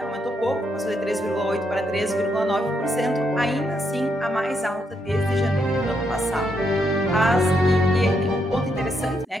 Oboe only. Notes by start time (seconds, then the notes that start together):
Already playing: A#4
0.63 C5
2.10 A#4
2.83 C5
3.58 A#4
5.08 G4
5.59 C5
5.83 A#4
6.33 A4
6.57 G4
7.06 F4
7.31 F#4
8.06 D5
8.29 D5
8.53 D5
8.77 D#5
9.02 D#5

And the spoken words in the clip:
Aumentou pouco, passou de 3,8% para 3,9%, ainda assim a mais alta desde janeiro do ano passado. As, e, e, tem um ponto interessante, né?